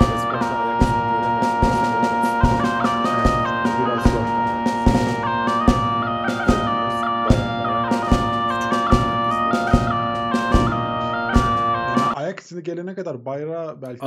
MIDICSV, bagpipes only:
0, 0, Header, 1, 2, 480
1, 0, Start_track
1, 0, Key_signature, -2, "major"
1, 0, Tempo, 810811
1, 481, Time_signature, 2, 2, 24, 8
1, 7185, End_track
2, 0, Start_track
2, 0, Title_t, "Bagpipes"
2, 0, Program_c, 0, 109
2, 0, Note_on_c, 0, 46, 89
2, 0, Note_on_c, 0, 58, 89
2, 0, Note_on_c, 0, 74, 90
2, 179, Note_off_c, 0, 74, 0
2, 179, Note_on_c, 0, 77, 69
2, 201, Note_off_c, 0, 77, 0
2, 201, Note_on_c, 0, 72, 69
2, 244, Note_off_c, 0, 72, 0
2, 244, Note_on_c, 0, 70, 91
2, 1425, Note_off_c, 0, 70, 0
2, 1425, Note_on_c, 0, 72, 96
2, 1446, Note_off_c, 0, 72, 0
2, 1446, Note_on_c, 0, 70, 96
2, 1538, Note_off_c, 0, 70, 0
2, 1538, Note_on_c, 0, 74, 92
2, 1564, Note_off_c, 0, 74, 0
2, 1564, Note_on_c, 0, 72, 92
2, 1661, Note_off_c, 0, 72, 0
2, 1661, Note_on_c, 0, 77, 95
2, 1685, Note_off_c, 0, 77, 0
2, 1685, Note_on_c, 0, 74, 95
2, 1805, Note_off_c, 0, 74, 0
2, 1805, Note_on_c, 0, 75, 105
2, 2044, Note_off_c, 0, 75, 0
2, 2044, Note_on_c, 0, 72, 94
2, 2162, Note_off_c, 0, 72, 0
2, 2162, Note_on_c, 0, 70, 83
2, 2284, Note_off_c, 0, 70, 0
2, 2284, Note_on_c, 0, 68, 84
2, 2357, Note_off_c, 0, 68, 0
2, 2357, Note_on_c, 0, 72, 59
2, 2400, Note_off_c, 0, 72, 0
2, 2400, Note_on_c, 0, 70, 83
2, 3099, Note_off_c, 0, 70, 0
2, 3099, Note_on_c, 0, 74, 96
2, 3119, Note_off_c, 0, 74, 0
2, 3119, Note_on_c, 0, 72, 96
2, 3240, Note_off_c, 0, 72, 0
2, 3240, Note_on_c, 0, 74, 98
2, 3316, Note_off_c, 0, 74, 0
2, 3316, Note_on_c, 0, 75, 76
2, 3355, Note_off_c, 0, 75, 0
2, 3355, Note_on_c, 0, 74, 93
2, 3567, Note_off_c, 0, 74, 0
2, 3567, Note_on_c, 0, 77, 73
2, 3594, Note_off_c, 0, 77, 0
2, 3594, Note_on_c, 0, 75, 93
2, 3695, Note_off_c, 0, 75, 0
2, 3695, Note_on_c, 0, 79, 94
2, 3716, Note_off_c, 0, 79, 0
2, 3716, Note_on_c, 0, 77, 94
2, 3787, Note_off_c, 0, 77, 0
2, 3787, Note_on_c, 0, 79, 76
2, 3809, Note_off_c, 0, 79, 0
2, 3809, Note_on_c, 0, 77, 76
2, 3838, Note_off_c, 0, 77, 0
2, 3838, Note_on_c, 0, 75, 99
2, 3947, Note_off_c, 0, 75, 0
2, 3947, Note_on_c, 0, 74, 100
2, 4162, Note_off_c, 0, 74, 0
2, 4162, Note_on_c, 0, 77, 85
2, 4183, Note_off_c, 0, 77, 0
2, 4183, Note_on_c, 0, 74, 85
2, 4308, Note_off_c, 0, 74, 0
2, 4308, Note_on_c, 0, 77, 108
2, 4528, Note_off_c, 0, 77, 0
2, 4528, Note_on_c, 0, 75, 72
2, 4550, Note_off_c, 0, 75, 0
2, 4550, Note_on_c, 0, 74, 92
2, 4641, Note_off_c, 0, 74, 0
2, 4641, Note_on_c, 0, 72, 61
2, 4664, Note_off_c, 0, 72, 0
2, 4664, Note_on_c, 0, 70, 80
2, 4750, Note_off_c, 0, 70, 0
2, 4750, Note_on_c, 0, 75, 75
2, 4782, Note_off_c, 0, 75, 0
2, 4782, Note_on_c, 0, 74, 96
2, 5034, Note_off_c, 0, 74, 0
2, 5034, Note_on_c, 0, 72, 98
2, 5156, Note_off_c, 0, 72, 0
2, 5156, Note_on_c, 0, 74, 96
2, 5249, Note_off_c, 0, 74, 0
2, 5249, Note_on_c, 0, 77, 100
2, 5270, Note_off_c, 0, 77, 0
2, 5270, Note_on_c, 0, 74, 100
2, 5509, Note_off_c, 0, 74, 0
2, 5509, Note_on_c, 0, 75, 101
2, 5629, Note_off_c, 0, 75, 0
2, 5629, Note_on_c, 0, 77, 98
2, 5726, Note_off_c, 0, 77, 0
2, 5726, Note_on_c, 0, 79, 91
2, 5746, Note_off_c, 0, 79, 0
2, 5746, Note_on_c, 0, 75, 91
2, 5845, Note_off_c, 0, 75, 0
2, 5845, Note_on_c, 0, 77, 94
2, 5865, Note_off_c, 0, 77, 0
2, 5865, Note_on_c, 0, 74, 94
2, 6107, Note_off_c, 0, 74, 0
2, 6107, Note_on_c, 0, 72, 85
2, 6227, Note_off_c, 0, 72, 0
2, 6227, Note_on_c, 0, 74, 101
2, 6317, Note_off_c, 0, 74, 0
2, 6317, Note_on_c, 0, 77, 65
2, 6347, Note_off_c, 0, 77, 0
2, 6347, Note_on_c, 0, 75, 92
2, 6592, Note_off_c, 0, 75, 0
2, 6592, Note_on_c, 0, 77, 100
2, 6685, Note_off_c, 0, 77, 0
2, 6685, Note_on_c, 0, 79, 83
2, 6709, Note_off_c, 0, 79, 0
2, 6709, Note_on_c, 0, 74, 83
2, 6953, Note_off_c, 0, 74, 0
2, 6953, Note_on_c, 0, 72, 82
2, 7073, Note_off_c, 0, 72, 0
2, 7073, Note_on_c, 0, 74, 90
2, 7167, Note_off_c, 0, 74, 0
2, 7167, Note_on_c, 0, 77, 91
2, 7185, Note_off_c, 0, 46, 0
2, 7185, Note_off_c, 0, 58, 0
2, 7185, Note_off_c, 0, 77, 0
2, 7185, End_track
0, 0, End_of_file